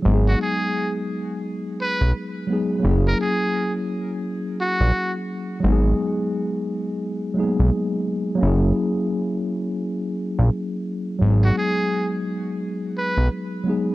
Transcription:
X:1
M:4/4
L:1/16
Q:"Swing 16ths" 1/4=86
K:G#m
V:1 name="Muted trumpet"
z F G3 z4 z B2 z4 | z A G3 z4 z F3 z3 | z16 | z16 |
z F G3 z4 z B2 z4 |]
V:2 name="Tine electric piano"
[F,G,B,DG]12- [F,G,B,DG]2 [F,G,B,DG]2 | [F,A,CEG]16 | [F,G,B,DG]8- [F,G,B,DG]2 [F,G,A,B,DG]6 | [F,A,CEG]16 |
[F,G,B,DG]12- [F,G,B,DG]2 [F,G,B,DG]2 |]
V:3 name="Analog synth bass" clef=bass
G,,,2 z8 z B,,, z4 | F,,,2 z8 z A,,, z4 | G,,,2 z8 z B,,, z4 | F,,,2 z8 z A,,, z4 |
G,,,2 z8 z B,,, z4 |]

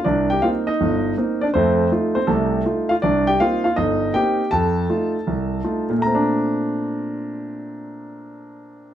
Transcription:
X:1
M:4/4
L:1/8
Q:"Swing" 1/4=161
K:Bb
V:1 name="Grand piano"
[Dd] [Gg] [Ff] [Ee]3 z [Dd] | [Cc]2 z [Cc] [A,A]2 z [Ff] | [Dd] [Gg] [Ff] [Ff] [Ee]2 [Gg]2 | [Aa]6- [Aa] z |
[B,,A,CDb]8- | [B,,A,CDb]8 |]
V:2 name="Grand piano"
C,,2 [B,CE] z G,,,2 [B,CE] z | [F,,A,]2 [A,EF] z [C,,C,]2 [A,EF] z | C,,2 [B,CE] z G,,,2 [B,CE] z | F,,2 [A,EF] z C,,2 [A,EF] z |
z8 | z8 |]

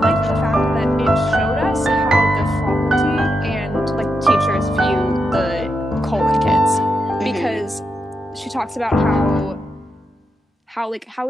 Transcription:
X:1
M:4/4
L:1/8
Q:1/4=110
K:G
V:1 name="Grand piano"
[ee']2 [dd']2 [ee'] [ff']2 [aa'] | [bb']3 [ff'] [gg']3 z | [dd']2 [ff']2 [ee']3 [Aa] | [Aa]2 [Gg]4 z2 |
[G,,,D,,G,B,DG] z6 z |]
V:2 name="Grand piano"
G,,, D,, [B,DG] B, G,,, D,, [CDA] C | G,,, D,, [B,DG] B, G,,, G,, [CEG] C | G,,, D,, [B,DG] B, C,, [CE] D,, [CD] | [G,,G,B,D]8 |
z8 |]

